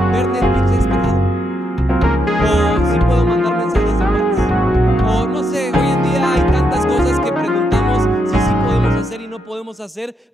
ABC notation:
X:1
M:4/4
L:1/16
Q:1/4=121
K:Db
V:1 name="Analog synth lead"
G4 z12 | B2 A4 F4 F4 A2 | A4 G8- G2 z2 | z2 F2 G2 A2 F2 D E F2 G2- |
G4 z12 |]
V:2 name="Grand piano"
[G,B,CAf]2 z [G,B,CFA]3 z [G,B,CFA]4- [G,B,CFA] z3 [G,B,CFB] | [F,B,DEA]2 z [F,B,DEB]3 z [_F,=F,B,DEA]4- [_F,=F,B,DEA] z2 [G,B,CEA]2- | [G,B,CEA]2 z [G,B,CEA]3 z [G,B,CEf]4- [G,B,CEf] z2 [F,B,DEA]2- | [F,B,DEA]2 z [F,B,DEA]3 z [F,B,DEA]4- [F,B,DEA] z2 [G,A,DEA]2- |
[G,A,DEA]2 z [G,A,DEA]3 z [G,A,DEB] z8 |]
V:3 name="Upright bass" clef=bass
G,,,2 z G,,, G,,,2 A,,,2 G,,,2 z4 C,,2 | D,,2 z D,, E,,2 D,,2 B,,,2 z4 A,,,2- | A,,,2 z A,,, A,,,2 B,,,2 A,,,2 z4 D,,2- | D,,2 z D,, D,,2 E,,2 D,,2 z4 A,,,2- |
A,,,2 z A,,, A,,,2 B,,,2 z8 |]